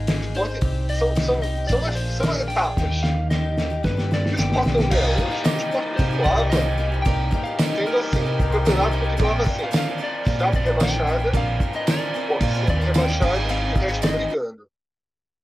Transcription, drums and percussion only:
0.07 snare loud
0.07 open hi-hat medium
0.35 open hi-hat soft
0.61 kick medium
0.61 open hi-hat medium
0.89 open hi-hat soft
1.16 snare loud
1.16 open hi-hat medium
1.30 snare soft
1.43 open hi-hat soft
1.69 kick medium
1.69 open hi-hat medium
1.97 open hi-hat soft
2.23 snare medium
2.23 open hi-hat medium
2.50 open hi-hat soft
2.77 kick loud
2.77 snare soft
3.04 snare medium
3.31 snare medium
3.58 snare medium
3.84 kick loud
3.84 snare medium
3.98 snare medium
4.12 snare medium
4.26 snare medium
4.39 snare medium
4.52 snare medium
4.66 snare medium
4.79 snare medium
4.91 kick loud
4.91 crash loud
4.91 crash medium
5.19 kick medium
5.45 snare loud
5.45 tambourine loud
5.45 crash medium
5.99 kick loud
5.99 crash medium
6.26 kick loud
6.52 snare loud
6.52 tambourine medium
6.52 crash medium
7.06 kick loud
7.06 crash medium
7.32 kick medium
7.58 snare loud
7.58 tambourine loud
7.58 crash medium
8.13 kick loud
8.13 crash medium
8.40 kick medium
8.66 snare loud
8.66 tambourine medium
8.66 crash medium
9.19 kick loud
9.19 crash medium
9.47 kick medium
9.73 snare loud
9.73 tambourine medium
9.73 crash medium
10.27 kick loud
10.27 crash medium
10.53 kick medium
10.80 snare loud
10.80 tambourine medium
10.80 crash medium
11.33 kick loud
11.33 crash medium
11.60 kick medium
11.87 snare loud
11.87 tambourine medium
11.87 crash medium
12.41 kick loud
12.41 crash medium
12.68 kick medium
12.94 snare loud
12.94 tambourine medium
12.94 crash medium
13.22 kick medium
13.22 crash medium
13.49 crash medium
13.76 kick medium
14.02 snare loud
14.02 tambourine medium
14.02 crash medium

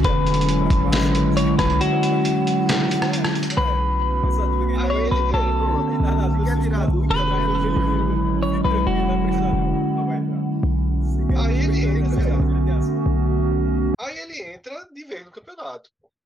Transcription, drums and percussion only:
0.04 kick loud
0.04 closed hi-hat medium
0.27 closed hi-hat medium
0.34 closed hi-hat medium
0.41 closed hi-hat medium
0.49 closed hi-hat medium
0.70 kick medium
0.70 closed hi-hat medium
0.93 snare loud
0.93 closed hi-hat medium
1.15 closed hi-hat medium
1.37 closed hi-hat medium
1.59 kick loud
1.59 cross-stick medium
1.59 closed hi-hat medium
1.70 closed hi-hat soft
1.81 closed hi-hat medium
2.03 closed hi-hat medium
2.25 closed hi-hat medium
2.47 closed hi-hat medium
2.69 snare loud
2.69 closed hi-hat medium
2.91 closed hi-hat medium
3.02 cross-stick medium
3.13 closed hi-hat medium
3.25 cross-stick loud
3.35 closed hi-hat soft
3.43 closed hi-hat medium
3.50 closed hi-hat medium

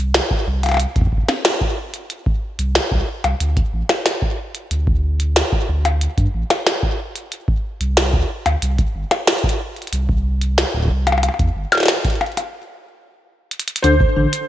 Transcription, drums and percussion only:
0.14 snare loud
0.14 closed hi-hat medium
0.31 kick loud
0.63 closed hi-hat medium
0.63 percussion blips soft
0.66 closed hi-hat soft
0.66 percussion blips soft
0.69 closed hi-hat soft
0.69 percussion blips soft
0.72 closed hi-hat soft
0.72 percussion blips medium
0.74 closed hi-hat soft
0.74 percussion blips medium
0.77 closed hi-hat medium
0.77 percussion blips medium
0.96 kick loud
0.96 closed hi-hat soft
1.01 kick medium
1.07 kick medium
1.12 kick medium
1.18 kick medium
1.23 kick soft
1.29 snare medium
1.29 closed hi-hat soft
1.29 percussion blips medium
1.45 snare loud
1.45 closed hi-hat medium
1.61 kick loud
1.94 closed hi-hat medium
2.10 closed hi-hat medium
2.26 kick loud
2.59 closed hi-hat soft
2.75 snare loud
2.75 closed hi-hat medium
2.92 kick loud
3.24 closed hi-hat soft
3.24 percussion blips medium
3.40 closed hi-hat medium
3.57 kick loud
3.57 closed hi-hat soft
3.89 snare medium
3.89 percussion blips medium
4.06 snare loud
4.06 closed hi-hat medium
4.22 kick loud
4.55 closed hi-hat medium
4.71 closed hi-hat medium
4.87 kick loud
5.20 closed hi-hat soft
5.36 snare loud
5.36 closed hi-hat medium
5.52 kick loud
5.85 closed hi-hat medium
5.85 percussion blips medium
6.01 closed hi-hat medium
6.18 kick medium
6.18 closed hi-hat soft
6.50 snare medium
6.50 closed hi-hat soft
6.50 percussion blips medium
6.67 snare loud
6.67 closed hi-hat medium
6.83 kick loud
7.16 closed hi-hat soft
7.32 closed hi-hat medium
7.48 kick loud
7.81 closed hi-hat soft
7.97 snare loud
7.97 closed hi-hat medium
8.13 kick loud
8.46 closed hi-hat soft
8.46 percussion blips medium
8.62 closed hi-hat medium
8.78 kick loud
8.78 closed hi-hat soft
9.11 snare medium
9.11 closed hi-hat soft
9.11 percussion blips medium
9.27 snare loud
9.27 closed hi-hat soft
9.38 closed hi-hat soft
9.44 kick loud
9.49 closed hi-hat soft
9.76 closed hi-hat soft
9.82 closed hi-hat soft
9.87 closed hi-hat soft
9.93 closed hi-hat medium
10.09 kick loud
10.41 closed hi-hat soft
10.58 snare loud
10.58 closed hi-hat medium
10.74 kick soft
10.77 kick medium
10.80 kick medium
10.82 kick medium
10.85 kick medium
10.88 kick loud
11.07 closed hi-hat soft
11.07 percussion blips medium
11.12 percussion blips medium
11.18 percussion blips medium
11.23 closed hi-hat medium
11.23 percussion blips soft
11.29 percussion blips soft
11.34 percussion blips soft
11.39 kick loud
11.39 closed hi-hat soft
11.72 snare soft
11.72 closed hi-hat medium
11.72 percussion blips medium
11.75 snare soft
11.78 snare soft
11.80 snare soft
11.83 snare soft
11.86 snare soft
11.88 snare loud
11.88 closed hi-hat medium
12.05 kick loud
12.05 closed hi-hat soft
12.10 closed hi-hat soft
12.16 closed hi-hat soft
12.21 closed hi-hat soft
12.21 percussion blips medium
12.26 closed hi-hat soft
12.32 closed hi-hat soft
12.37 closed hi-hat medium
12.37 percussion blips soft
13.51 closed hi-hat medium
13.60 closed hi-hat medium
13.68 closed hi-hat medium
13.76 closed hi-hat medium
13.84 closed hi-hat medium
14.00 kick loud
14.33 closed hi-hat medium

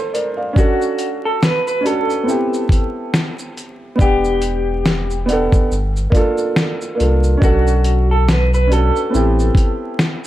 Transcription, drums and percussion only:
0.15 closed hi-hat medium
0.15 shaker soft
0.56 kick loud
0.56 shaker medium
0.82 shaker soft
0.99 closed hi-hat medium
0.99 shaker medium
1.43 snare loud
1.43 shaker medium
1.67 shaker medium
1.86 closed hi-hat medium
1.86 shaker soft
2.10 shaker soft
2.29 shaker medium
2.54 shaker soft
2.69 kick medium
2.69 closed hi-hat medium
2.69 shaker soft
3.14 snare loud
3.14 shaker medium
3.39 shaker medium
3.57 closed hi-hat medium
3.57 shaker soft
3.99 kick loud
3.99 shaker medium
4.24 shaker soft
4.42 closed hi-hat medium
4.42 shaker medium
4.86 snare loud
4.86 shaker medium
5.10 shaker soft
5.29 closed hi-hat medium
5.29 shaker soft
5.52 kick medium
5.52 shaker soft
5.72 shaker medium
5.97 shaker soft
6.12 kick medium
6.12 closed hi-hat medium
6.12 shaker soft
6.38 shaker soft
6.56 snare loud
6.56 shaker medium
6.81 shaker soft
7.00 closed hi-hat medium
7.00 shaker soft
7.23 shaker soft
7.42 kick loud
7.42 shaker medium
7.67 shaker medium
7.84 closed hi-hat medium
7.84 shaker medium
8.29 snare loud
8.29 shaker medium
8.54 shaker soft
8.72 closed hi-hat medium
8.72 shaker soft
8.96 shaker soft
9.14 shaker medium
9.39 shaker soft
9.55 kick medium
9.55 closed hi-hat medium
9.55 shaker soft
9.99 snare loud
9.99 shaker medium

